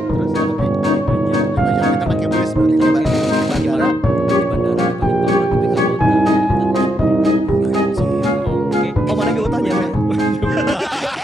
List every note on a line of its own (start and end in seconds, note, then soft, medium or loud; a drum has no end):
0.00 0.55 D#4 soft
0.00 0.12 C5 medium
0.09 0.50 G1 soft
0.09 0.59 A#4 soft
0.09 concert bass drum medium
0.34 0.43 A#3 soft
0.34 0.43 C#4 soft
0.34 0.43 D#4 soft
0.34 0.43 C#5 soft
0.34 snare soft
0.58 1.00 G1 medium
0.58 1.09 C#4 soft
0.58 1.05 C#5 medium
0.58 concert bass drum medium
0.83 0.92 A#3 soft
0.83 0.93 C#4 soft
0.83 0.92 D#4 soft
0.83 0.93 D#4 soft
0.83 0.92 C#5 soft
0.83 snare soft
1.08 1.49 G1 medium
1.08 1.57 D#4 medium
1.08 1.54 C#5 medium
1.08 concert bass drum medium
1.32 1.42 A#3 soft
1.32 1.42 C#4 soft
1.32 1.41 D#4 soft
1.32 1.42 D#4 soft
1.32 1.41 C#5 soft
1.32 snare soft
1.57 1.98 G1 medium
1.57 2.03 C#4 soft
1.57 2.08 F5 medium
1.57 concert bass drum medium
1.81 1.91 A#3 soft
1.81 1.91 C#4 soft
1.81 1.90 D#4 soft
1.81 1.91 D#4 soft
1.81 1.90 C#5 soft
1.81 snare soft
2.06 2.48 G#1 medium
2.06 2.53 C4 soft
2.06 2.55 D#5 medium
2.06 concert bass drum medium
2.30 2.40 G#3 soft
2.30 2.40 C4 soft
2.30 2.40 D#4 soft
2.30 2.40 C5 soft
2.30 snare soft
2.55 2.97 D#2 medium
2.55 3.06 D#4 medium
2.55 2.67 C5 medium
2.55 concert bass drum medium
2.80 2.90 G#3 soft
2.80 2.90 C4 soft
2.80 2.89 D#4 soft
2.80 2.89 C5 soft
2.80 2.91 C5 medium
2.80 snare soft
3.05 3.46 G#1 medium
3.05 3.75 C4 medium
3.05 3.51 D#5 medium
3.05 concert bass drum medium
3.05 snare soft
3.30 3.39 G#3 soft
3.30 3.39 C4 soft
3.30 3.38 D#4 soft
3.30 3.39 D#4 soft
3.30 3.38 C5 soft
3.54 3.95 D#2 medium
3.54 concert bass drum medium
3.54 snare soft
3.79 3.88 G#3 soft
3.79 3.88 C4 soft
3.79 3.88 D#4 soft
3.79 3.90 C5 medium
3.79 3.88 C5 soft
4.03 4.44 A#1 medium
4.03 4.54 C#4 medium
4.03 4.73 C#5 medium
4.03 concert bass drum medium
4.28 4.38 G3 soft
4.28 4.37 C#4 soft
4.28 4.37 G4 soft
4.28 4.38 G4 soft
4.28 4.38 C#5 soft
4.28 snare soft
4.53 4.90 A#1 medium
4.53 5.04 F4 medium
4.53 concert bass drum medium
4.77 4.86 G3 soft
4.77 4.86 C#4 soft
4.77 4.86 G4 soft
4.77 4.87 G4 soft
4.77 4.87 C#5 soft
4.77 4.89 F5 medium
4.77 snare soft
5.02 5.43 A#1 medium
5.02 6.00 G4 medium
5.02 5.72 G5 medium
5.02 concert bass drum medium
5.26 5.35 G3 soft
5.26 5.35 C#4 soft
5.26 5.36 G4 soft
5.26 5.35 C#5 soft
5.26 snare soft
5.51 5.92 A#1 medium
5.51 concert bass drum medium
5.76 5.85 G3 soft
5.76 5.85 C#4 soft
5.76 5.85 G4 soft
5.76 5.85 C#5 soft
5.76 5.87 G5 medium
5.76 snare soft
6.00 6.41 C2 medium
6.00 6.46 D#4 medium
6.00 6.70 G#5 medium
6.00 concert bass drum medium
6.25 6.35 G#3 soft
6.25 6.35 C4 soft
6.25 6.34 D#4 soft
6.25 6.34 G#4 soft
6.25 6.34 D#5 soft
6.25 snare soft
6.50 6.91 C2 medium
6.50 6.95 F4 medium
6.50 concert bass drum medium
6.74 6.84 G#3 soft
6.74 6.84 C4 soft
6.74 6.84 D#4 soft
6.74 6.84 G#4 soft
6.74 6.97 C5 medium
6.74 6.84 D#5 soft
6.74 snare soft
6.99 7.40 C2 medium
6.99 7.45 D#4 medium
6.99 7.45 D#5 medium
6.99 concert bass drum medium
7.24 7.33 G#3 soft
7.24 7.33 C4 soft
7.24 7.33 D#4 soft
7.24 7.33 G#4 soft
7.24 7.33 D#5 soft
7.24 snare soft
7.48 7.89 C2 medium
7.48 7.98 G4 medium
7.48 concert bass drum medium
7.73 7.82 G#3 soft
7.73 7.82 C4 soft
7.73 7.82 D#4 soft
7.73 7.83 G#4 soft
7.73 7.83 D#5 soft
7.73 snare soft
7.97 8.38 C#2 medium
7.97 8.95 F4 medium
7.97 8.48 C#5 medium
7.97 concert bass drum medium
8.22 8.31 G#3 soft
8.22 8.31 A#3 soft
8.22 8.31 F4 soft
8.22 8.32 G#4 soft
8.22 8.32 F5 soft
8.22 snare soft
8.46 8.87 C#2 medium
8.46 8.74 A#4 medium
8.46 concert bass drum medium
8.71 8.80 G#3 soft
8.71 8.80 A#3 soft
8.71 8.80 F4 soft
8.71 8.81 G#4 soft
8.71 8.96 G#4 medium
8.71 8.81 F5 soft
8.71 snare soft
8.96 9.37 D2 medium
8.96 9.41 D4 soft
8.96 9.42 B4 medium
8.96 concert bass drum medium
9.20 9.30 G#3 soft
9.20 9.30 D4 soft
9.20 9.30 F4 soft
9.20 9.29 G#4 soft
9.20 9.30 F5 soft
9.20 snare soft
9.45 9.86 D#2 soft
9.45 9.95 C#4 soft
9.45 9.91 A#4 medium
9.45 concert bass drum medium
9.69 9.79 G3 soft
9.69 9.79 C#4 soft
9.69 9.79 F4 soft
9.69 9.79 G4 soft
9.69 9.79 C#5 soft
9.69 snare soft
9.93 10.35 G#2 soft
9.93 10.74 C4 soft
9.93 10.74 G#4 medium
9.93 concert bass drum medium
10.18 10.28 G#3 soft
10.18 10.28 C4 soft
10.18 10.28 D#4 soft
10.18 10.27 G#4 soft
10.18 10.27 C5 soft
10.18 snare soft
10.42 10.74 D#2 soft
10.42 10.74 C5 soft
10.42 concert bass drum medium
10.67 10.74 G#3 soft
10.67 10.74 C4 soft
10.67 10.74 D#4 soft
10.67 snare soft